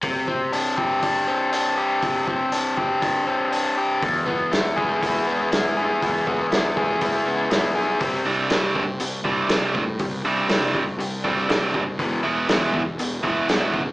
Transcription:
0.03 overdriven electric guitar C3, kick, open hi-hat
0.28 overdriven electric guitar C4, kick
0.52 overdriven electric guitar D4, open hi-hat
0.77 overdriven electric guitar G4, kick
1.03 overdriven electric guitar D4, kick, open hi-hat
1.28 overdriven electric guitar C4
1.52 overdriven electric guitar D4, open hi-hat
1.78 overdriven electric guitar G4
2.02 overdriven electric guitar C3, kick, open hi-hat
2.27 overdriven electric guitar C4, kick
2.52 overdriven electric guitar D4, open hi-hat
2.77 overdriven electric guitar G4, kick
3.02 overdriven electric guitar D4, kick, open hi-hat
3.27 overdriven electric guitar C4
3.52 overdriven electric guitar D4, open hi-hat
3.77 overdriven electric guitar G4
4.02 fingered electric bass E1, overdriven electric guitar E2, kick, open hi-hat
4.26 overdriven electric guitar B3, kick
4.52 fingered electric bass E1, overdriven electric guitar E4, snare, open hi-hat
4.76 fingered electric bass E1, overdriven electric guitar G#4, kick
5.01 fingered electric bass E1, overdriven electric guitar E4, kick, open hi-hat
5.27 fingered electric bass E1, overdriven electric guitar B3
5.52 fingered electric bass G#1, overdriven electric guitar E4, snare, open hi-hat
5.77 overdriven electric guitar G#4
6.02 fingered electric bass E1, overdriven electric guitar E2, kick, open hi-hat
6.26 fingered electric bass E1, overdriven electric guitar B3, kick
6.51 fingered electric bass E1, overdriven electric guitar E4, snare, open hi-hat
6.77 fingered electric bass E1, overdriven electric guitar G#4, kick
7.01 fingered electric bass E1, overdriven electric guitar E4, kick, open hi-hat
7.26 fingered electric bass C#2, overdriven electric guitar B3
7.51 fingered electric bass E1, overdriven electric guitar E4, snare, open hi-hat
7.75 fingered electric bass B1, overdriven electric guitar G#4
8.00 fingered electric bass C2, overdriven electric guitar C3 G3 C4, kick, open hi-hat
8.25 fingered electric bass C2, overdriven electric guitar C3 G3 C4 D4
8.50 overdriven electric guitar C3 G3 C4 D4, fingered electric bass C3, snare, open hi-hat
8.75 overdriven electric guitar C3 G3, kick
9.00 fingered electric bass C2, overdriven electric guitar C3 G3, open hi-hat
9.24 fingered electric bass C2, overdriven electric guitar C3 G3 C4 D4, kick
9.49 fingered electric bass C2, overdriven electric guitar C3 G3 C4 D4, snare, open hi-hat
9.74 fingered electric bass A2, overdriven electric guitar C3 G3, kick
9.99 fingered electric bass C2, overdriven electric guitar C3 G3, kick, open hi-hat
10.25 fingered electric bass C2, overdriven electric guitar C3 G3 C4 D4
10.49 fingered electric bass C2, overdriven electric guitar C3 G3 C4 D4, snare, open hi-hat
10.74 overdriven electric guitar C3 G3, kick
10.99 fingered electric bass C2, overdriven electric guitar C3 G3, open hi-hat
11.24 overdriven electric guitar C3 G3 C4 D4, kick
11.49 fingered electric bass C2, overdriven electric guitar C3 G3 C4 D4, snare, open hi-hat
11.74 fingered electric bass C2, overdriven electric guitar C3 G3, kick
11.99 fingered electric bass E1, overdriven electric guitar E2 B2 E3, kick, open hi-hat
12.23 fingered electric bass E1, overdriven electric guitar E2 B2 E3 G#3 B3 E4
12.48 fingered electric bass E2, overdriven electric guitar E2 B2 E3 G#3 B3 E4, snare, open hi-hat
12.74 overdriven electric guitar E2 B2, kick
12.98 fingered electric bass E1, overdriven electric guitar E2 B2, open hi-hat
13.23 fingered electric bass E1, overdriven electric guitar E2 B2 E3 G#3 B3 E4, kick
13.48 fingered electric bass E1, overdriven electric guitar E2 B2 E3 G#3 B3 E4, snare, open hi-hat
13.74 fingered electric bass C#2, overdriven electric guitar E2 B2, kick

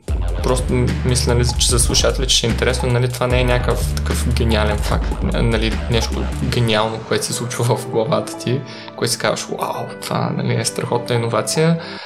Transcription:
0.08 wobble bass D2, kick, closed hi-hat
0.18 wobble bass F2
0.28 closed hi-hat
0.38 kick
0.48 closed hi-hat
0.59 detuned saw bass D2
0.69 closed hi-hat
0.89 snare, clap, closed hi-hat
1.09 closed hi-hat
1.19 detuned saw bass D2
1.29 closed hi-hat, low woodblock
1.49 kick, closed hi-hat, low woodblock
1.52 closed hi-hat
1.56 closed hi-hat
1.69 kick, closed hi-hat
1.79 detuned saw bass D2
1.89 wobble bass A1, closed hi-hat, low woodblock
2.00 kick
2.09 closed hi-hat
2.30 closed hi-hat
2.50 detuned saw bass C2, snare, clap, closed hi-hat
2.70 detuned saw bass C2, closed hi-hat
2.80 low woodblock
2.90 closed hi-hat
3.10 closed hi-hat
3.14 closed hi-hat
3.17 closed hi-hat
3.30 wobble bass D2, kick, closed hi-hat
3.41 wobble bass F2
3.50 closed hi-hat
3.61 kick
3.71 closed hi-hat
3.81 detuned saw bass D2
3.91 closed hi-hat
4.11 snare, clap, closed hi-hat
4.31 closed hi-hat
4.41 detuned saw bass D2
4.51 closed hi-hat, low woodblock
4.71 kick, closed hi-hat, low woodblock
4.75 closed hi-hat
4.78 closed hi-hat
4.91 kick, closed hi-hat
5.02 detuned saw bass D2, snare
5.12 wobble bass A1, closed hi-hat, low woodblock
5.22 kick
5.32 closed hi-hat
5.52 kick, closed hi-hat
5.72 wobble bass D2, snare, clap, closed hi-hat
5.92 wobble bass C2, closed hi-hat
6.02 closed hi-hat, low woodblock
6.12 snare, closed hi-hat
6.22 snare
6.32 detuned saw bass D2, closed hi-hat
6.36 closed hi-hat
6.39 snare, closed hi-hat
6.52 supersaw synth A3 E4 D5, grand piano A4, closed hi-hat, downlifter
6.73 closed hi-hat
6.93 closed hi-hat
7.13 closed hi-hat
7.33 grand piano B4
7.53 closed hi-hat
7.73 grand piano G4, low woodblock
7.93 closed hi-hat, low woodblock
7.97 closed hi-hat
8.00 closed hi-hat
8.13 grand piano E4, closed hi-hat
8.34 closed hi-hat, low woodblock
8.54 closed hi-hat
8.74 closed hi-hat
8.94 closed hi-hat
9.14 closed hi-hat
9.24 low woodblock
9.34 closed hi-hat
9.54 closed hi-hat
9.58 closed hi-hat
9.61 closed hi-hat
9.74 supersaw synth G3 D4 B4, grand piano B4, closed hi-hat
9.95 closed hi-hat
10.15 closed hi-hat
10.35 closed hi-hat
10.55 grand piano B4, closed hi-hat
10.75 closed hi-hat
10.95 grand piano D5, closed hi-hat, low woodblock
11.15 closed hi-hat, low woodblock
11.19 closed hi-hat
11.22 closed hi-hat
11.36 supersaw synth E4 C5, grand piano E5, closed hi-hat
11.56 closed hi-hat, low woodblock
11.76 closed hi-hat

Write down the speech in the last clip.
просто мисля, нали, че за слушатели, че ще е интересно, нали, това не е някакъв такъв гениален факт, нали, нещо гениално, което се случва в главата ти, което си казваш, вау, това нали, е страхотна иновация.